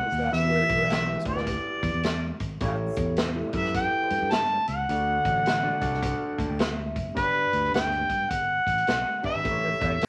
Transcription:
Already playing: F#5
0.12 D#2, open hi-hat
0.32 E2 E3 E4 G4 B4 E5, closed hi-hat
0.69 B1, kick, closed hi-hat
0.90 snare, closed hi-hat
1.07 E4 G4 B4 E5
1.25 D2 E4 G4 B4 D5, kick, closed hi-hat
1.37 snare
1.47 kick, closed hi-hat
1.83 E2, kick, closed hi-hat
1.94 E2
2.03 snare, closed hi-hat
2.40 G#1, kick, closed hi-hat
2.60 A1 A2 E4 G4 A4 C#5, kick, closed hi-hat
2.96 E2, kick, closed hi-hat
3.17 snare, closed hi-hat
3.36 E4 G4 A4 E5
3.53 F#2 E4 G4 A4 A#4 E5, kick, closed hi-hat
3.61 B4, snare
3.74 G5, kick, closed hi-hat
4.10 G2, closed hi-hat
4.22 G2
4.31 A5, snare, closed hi-hat
4.68 C#2 F#5, closed hi-hat
4.89 D2 D3 D4 F#4 A4 D5, closed hi-hat
5.25 A1, kick, closed hi-hat
5.46 snare, closed hi-hat
5.63 D4 F#4 A4 D5
5.80 C2 D4 F#4 A4 D5, kick, closed hi-hat
5.94 snare
6.03 kick, closed hi-hat
6.38 D2 A5, kick, closed hi-hat
6.49 D2 G5
6.59 F#5, snare, closed hi-hat
6.77 E5
6.96 F#1, kick, closed hi-hat
7.15 G1 G2 D4 G4 B4 C#5, kick, closed hi-hat
7.23 D5
7.53 D2, closed hi-hat
7.64 snare
7.74 D2 G5, snare, closed hi-hat
7.92 closed hi-hat
8.10 G2, kick, closed hi-hat
8.30 G1 F#5, kick, closed hi-hat
8.67 A1, kick, closed hi-hat
8.78 closed hi-hat
8.87 B1, snare, closed hi-hat
9.23 G1 D4 G4 B4 E5, kick, open hi-hat
9.35 G#1
9.43 A1 A2 E4 G4 A4 B4, kick, closed hi-hat
9.51 C#5
9.81 E2, kick, closed hi-hat
10.01 closed hi-hat

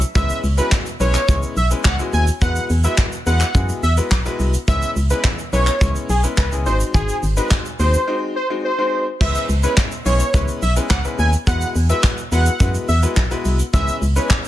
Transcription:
0.01 closed hi-hat, shaker
0.15 C#2 G#3 B3 C#4 E4 B4 E5, kick, shaker
0.29 closed hi-hat, shaker
0.44 C#2, open hi-hat, shaker
0.57 G#3 B3 C#4 E4 F#4 B4, closed hi-hat, shaker
0.71 kick, snare, clap, shaker
0.86 closed hi-hat, shaker
1.00 B1 G#3 B3 C#4 E4 B4 C#5, open hi-hat, shaker
1.14 clap, closed hi-hat, shaker
1.28 C#2 G#3 B3 C#4 E4 C#5, kick, shaker
1.43 closed hi-hat, shaker
1.57 B1 E5, open hi-hat, shaker
1.71 G#3 B3 C#4 E4 B4, closed hi-hat, shaker
1.84 C#2 F#5, kick, snare, clap, shaker
1.99 G#3 B3 C#4 E4 F#4, closed hi-hat, shaker
2.13 D#2 G#5, open hi-hat, shaker
2.27 closed hi-hat, shaker
2.41 E2 G#3 B3 E4 F#4 B4 F#5, kick, shaker
2.56 closed hi-hat, shaker
2.70 E2, open hi-hat, shaker
2.84 G#3 B3 E4 F#4 B4 E5, closed hi-hat, shaker
2.97 kick, snare, clap, shaker
3.12 closed hi-hat, shaker
3.26 E2 G#3 B3 E4 F#4 B4 F#5, open hi-hat, shaker
3.40 clap, closed hi-hat, shaker
3.54 F#2 G#3 B3 E4 F#4 G#4, kick, shaker
3.69 closed hi-hat, shaker
3.83 E2 E5, open hi-hat, shaker
3.97 G#3 B3 E4 F#4 B4, closed hi-hat, shaker
4.11 B1, kick, snare, clap, shaker
4.25 G#3 B3 E4 F#4 B4, closed hi-hat, shaker
4.40 C2, open hi-hat, shaker
4.54 closed hi-hat, shaker
4.68 C#2 G#3 B3 C#4 E4 B4 E5, kick, shaker
4.82 closed hi-hat, shaker
4.96 C#2, open hi-hat, shaker
5.10 G#3 B3 C#4 E4 B4, closed hi-hat, shaker
5.24 kick, snare, clap, shaker
5.38 closed hi-hat, shaker
5.53 B1 G#3 B3 C#4 E4 B4 C#5, open hi-hat, shaker
5.67 clap, closed hi-hat, shaker
5.81 C#2 G#3 B3 C#4 E4 C#5, kick, shaker
5.95 closed hi-hat, shaker
6.09 B1 G#4, open hi-hat, shaker
6.23 G#3 B3 C#4 E4 B4, closed hi-hat, shaker
6.37 C#2 B4, kick, snare, clap, shaker
6.52 G#3 B3 C#4 E4 G#4, closed hi-hat, shaker
6.66 G#1 G#3 C4 D#4 F#4 C5, open hi-hat, shaker
6.80 closed hi-hat, shaker
6.94 G#1 G#4, kick, shaker
7.09 closed hi-hat, shaker
7.23 G#1, open hi-hat, shaker
7.37 G#3 C4 D#4 F#4 B4 C5, closed hi-hat, shaker
7.50 kick, snare, clap, shaker
7.65 closed hi-hat, shaker
7.79 D#2 G#3 C4 D#4 F#4 C5, open hi-hat, shaker
7.94 closed hi-hat, shaker
8.07 G#3 C4 D#4 F#4 C5
8.36 C5
8.50 G#3 C4 D#4 F#4 C5
8.64 C5
8.78 G#3 C4 D#4 F#4 C5
9.21 C#2 G#3 B3 C#4 E4 B4 E5, kick, crash
9.35 closed hi-hat, shaker
9.49 C#2, open hi-hat, shaker
9.63 G#3 B3 C#4 E4 B4 C#5, closed hi-hat, shaker
9.77 kick, snare, clap, shaker
9.91 closed hi-hat, shaker
10.05 B1 G#3 B3 C#4 E4 G#4 C#5, open hi-hat, shaker
10.20 closed hi-hat, shaker
10.34 C#2 G#3 B3 C#4 E4 B4, kick, shaker
10.48 closed hi-hat, shaker
10.62 B1 E5, open hi-hat, shaker
10.76 G#3 B3 C#4 E4 B4, closed hi-hat, shaker
10.90 C#2 F#5, kick, snare, clap, shaker
11.04 G#3 B3 C#4 E4 B4, closed hi-hat, shaker
11.19 D#2 G#5, open hi-hat, shaker
11.33 closed hi-hat, shaker
11.47 E2 G#3 B3 E4 F#4 B4 F#5, kick, shaker
11.61 closed hi-hat, shaker
11.75 E2, open hi-hat, shaker
11.89 G#3 B3 E4 F#4 B4 E5, closed hi-hat, shaker
12.03 kick, snare, clap, shaker
12.18 closed hi-hat, shaker
12.32 E2 G#3 B3 E4 F#4 B4 F#5, open hi-hat, shaker
12.46 closed hi-hat, shaker
12.60 F#2 G#3 B3 E4 F#4 B4, kick, shaker
12.74 closed hi-hat, shaker
12.88 E2 E5, open hi-hat, shaker
13.02 G#3 B3 E4 F#4 B4, closed hi-hat, shaker
13.16 B1, kick, snare, clap, shaker
13.31 G#3 B3 E4 F#4 B4, closed hi-hat, shaker
13.45 C2, open hi-hat, shaker
13.59 closed hi-hat, shaker
13.73 C#2 G#3 B3 C#4 E4 B4 E5, kick, shaker
13.88 closed hi-hat, shaker
14.02 C#2, open hi-hat, shaker
14.16 G#3 B3 C#4 E4 B4 C#5, closed hi-hat, shaker
14.30 kick, snare, clap, shaker
14.44 closed hi-hat, shaker

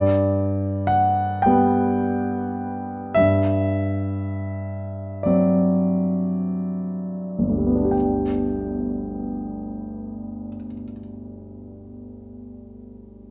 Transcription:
Already playing: G2 D5
0.87 F#5
1.42 G3 B3 G5
3.14 G2 E5
5.23 F#3 C4 D5
7.39 G1
7.48 D2
7.57 G3
7.67 B3
7.76 D4
7.85 G4
7.91 G5

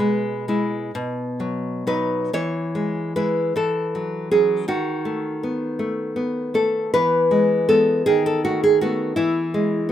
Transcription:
Already playing: B2 B4
0.00 G#3
0.48 G#3 E4
0.95 B2
1.40 F#3
1.87 F#3 D#4 B4
2.33 E3 C#5
2.75 G#3
3.16 G#3 E4 B4
3.56 E3 A4
3.95 F#3
4.31 F#3 C#4 G#4
4.68 D#3 F#4
5.05 A3
5.43 B3
5.79 A3
6.16 B3
6.54 A3 A4
6.94 E3 B4
7.31 G#3
7.69 G#3 B3 A4
8.06 D#3 G#4
8.26 A4
8.44 A3 F#4
8.64 G#4
8.81 A3 B3 F#4
9.16 E3 E4
9.54 G#3

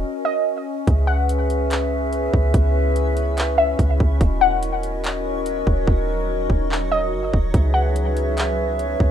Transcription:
Already playing: C#4 F#4 A#4 D#5
0.25 D#5
0.87 C#2 B3 E4 G#4 B4 C#5 E5, kick, closed hi-hat
1.07 F#5
1.29 closed hi-hat
1.50 closed hi-hat
1.71 clap, closed hi-hat
2.13 closed hi-hat
2.34 C#2, kick
2.54 C#2, kick, closed hi-hat
2.96 closed hi-hat
3.17 closed hi-hat
3.38 clap, closed hi-hat
3.58 E5
3.79 C#2, kick, closed hi-hat
4.00 C#2, kick
4.21 D#1 F#3 D#4 F#4 D#5, kick, closed hi-hat
4.41 F#5
4.63 closed hi-hat
4.83 closed hi-hat
5.04 clap, closed hi-hat
5.46 closed hi-hat
5.67 D#1, kick
5.87 D#1, kick
6.50 D#1, kick
6.72 clap
6.92 D#5
7.12 F#1
7.34 D#1, kick
7.54 C#2 B3 C#4 E4 G#4 B4 E5, kick, closed hi-hat
7.74 F#5
7.96 closed hi-hat
8.17 closed hi-hat
8.37 clap, closed hi-hat
8.79 closed hi-hat
9.00 C#2, kick

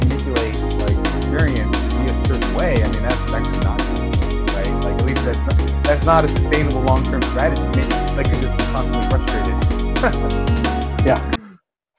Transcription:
Already playing: C#2 D#5
0.02 kick, closed hi-hat
0.10 C4 D#4 F4 G#4, snare
0.19 closed hi-hat
0.36 snare, closed hi-hat
0.53 G#1 C4 D#4 F4 G#4, open hi-hat
0.62 C4 D#4 F4 G#4
0.71 closed hi-hat
0.79 snare
0.88 kick, closed hi-hat
0.96 C4 D#4 F4 A#4
1.05 snare, closed hi-hat
1.13 C4 D#4 F4 G#4
1.22 C#2, closed hi-hat
1.39 B1 A#4 C#6, kick, closed hi-hat
1.47 A#3 C#4 D#4 F#4, snare
1.56 closed hi-hat
1.73 snare, closed hi-hat
1.90 A#3 C#4 D#4 F#4, closed hi-hat
1.98 A#3 C#4 D#4 F#4
2.08 closed hi-hat
2.25 kick, closed hi-hat
2.33 F#1, snare
2.42 snare, closed hi-hat
2.59 closed hi-hat
2.76 kick, closed hi-hat
2.84 A#3 C#4 D#4 F#4, snare
2.93 closed hi-hat
3.10 snare, closed hi-hat
3.27 F#1 A#3 C#4 D#4 F#4, open hi-hat
3.35 A#3 C#4 D#4 F#4
3.45 closed hi-hat
3.53 snare
3.62 kick, closed hi-hat
3.79 snare, closed hi-hat
3.87 A#3 C#4 D#4 F#4
3.96 B1, closed hi-hat
4.13 F#1, kick, closed hi-hat
4.21 A#3 C#4 F4 G#4, snare
4.30 closed hi-hat
4.48 snare, closed hi-hat
4.64 A#3 C#4 F4 G#4, closed hi-hat
4.72 A#3 C#4 F4 G#4
4.82 closed hi-hat
4.99 kick, closed hi-hat
5.08 C#2, snare
5.16 snare, closed hi-hat
5.33 C#2 D#5, closed hi-hat
5.50 kick, closed hi-hat
5.59 C4 D#4 F4 G#4, snare
5.68 closed hi-hat
5.85 snare, closed hi-hat
6.01 G#1 C4 D#4 F4 G#4, kick, open hi-hat
6.10 C4 D#4 F4 G#4
6.19 closed hi-hat
6.28 snare
6.36 G#1, kick, closed hi-hat
6.45 C4 D#4 F4 A#4
6.53 snare, closed hi-hat
6.61 C4 D#4 F4 G#4, kick
6.71 closed hi-hat
6.88 B1 A#4 C#6, kick, closed hi-hat
6.95 A#3 C#4 D#4 F#4, snare
7.05 closed hi-hat
7.22 snare, closed hi-hat
7.39 A#3 C#4 D#4 F#4, closed hi-hat
7.47 C#4 D#4 F#4 A#4
7.56 B3, closed hi-hat
7.73 A#3, kick, closed hi-hat
7.82 F#1, snare
7.90 F#4, snare, closed hi-hat
8.08 closed hi-hat
8.25 D#4, kick, closed hi-hat
8.33 A#3 C#4 D#4 F#4, snare
8.42 closed hi-hat
8.59 A#3, snare, closed hi-hat
8.76 F#1 A#3 C#4 D#4 F#4, open hi-hat
8.84 A#3 C#4 D#4 F#4
8.93 F#4, closed hi-hat
9.02 snare
9.11 kick, closed hi-hat
9.28 F#4, snare, closed hi-hat
9.36 A#3 C#4 D#4 F#4
9.45 B1, closed hi-hat
9.62 F#1, kick, closed hi-hat
9.70 A#3 C#4 F4 G#4, snare
9.79 closed hi-hat
9.96 snare, closed hi-hat
10.13 A#3 C#4 F4 G#4, closed hi-hat
10.21 A#3 C#4 F4 G#4
10.30 A#3, closed hi-hat
10.47 A#3, kick, closed hi-hat
10.56 C#2, snare
10.64 F#4, snare, closed hi-hat
10.82 C#2, closed hi-hat
10.99 D#4, kick, closed hi-hat
11.07 C4 D#4 F4 G#4, snare
11.16 closed hi-hat

